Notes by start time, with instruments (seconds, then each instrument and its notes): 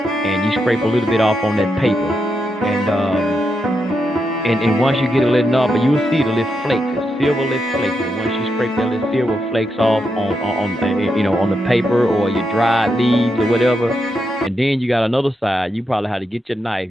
0.05 cello D4, upright piano E4
0.56 upright piano B3, cello B3
0.81 upright piano C#4
1.07 cello C#4, upright piano E4
1.58 cello F#3, upright piano C#4
1.84 cello G#3, upright piano D4
2.10 upright piano E4
2.61 upright piano B3, cello B3
2.87 cello A3, upright piano C#4
3.12 cello G#3, upright piano D4
3.64 cello F#3, upright piano B3
3.90 cello E3, upright piano D4
4.15 upright piano E4
4.66 upright piano B3
4.92 upright piano C#4
5.17 upright piano D4
5.43 cello G#3
5.69 upright piano B3
5.94 upright piano D4, cello E4
6.20 cello C#4, upright piano E4
6.71 upright piano B3
6.97 upright piano C#4
7.23 cello B3, upright piano E4
7.74 upright piano C#4
8.00 upright piano E4
8.25 cello A3, upright piano E4
8.77 upright piano B3
9.02 upright piano C#4
9.28 upright piano E4
9.79 cello G#3, upright piano C#4
10.05 cello A3, upright piano E4
10.30 cello B3, upright piano E4
10.81 cello A3, upright piano B3
11.07 cello G#3, upright piano C#4
11.33 cello F#3, upright piano E4
11.84 cello A3, upright piano C#4
12.10 upright piano E4
12.35 cello C#4, upright piano E4
12.87 cello A3, upright piano B3
13.12 upright piano C#4
13.38 cello B3, upright piano E4
13.89 cello B3, upright piano C#4
14.15 cello C#4, upright piano E4
14.41 cello D4, upright piano E4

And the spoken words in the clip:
and you scrape a little bit off on that paper, and um, and and once you get a little enough, you will see the little flakes, it's silver little flakes, and once you scrape that little silver flakes off on on, uh, you know on the paper or your dried leaves or whatever, and then you got another side, you probably have to get your knife.